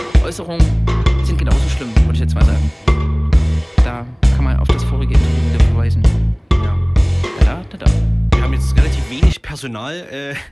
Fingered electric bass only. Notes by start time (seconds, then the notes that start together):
0.60 A1
1.07 C2
1.97 D#2
2.42 D2
2.88 D2
3.33 D#2
4.24 C2
4.70 A#1
5.15 D#2
5.61 F1
6.05 A1
6.52 F1
6.97 F1
7.87 A1
8.33 C2
9.24 D#2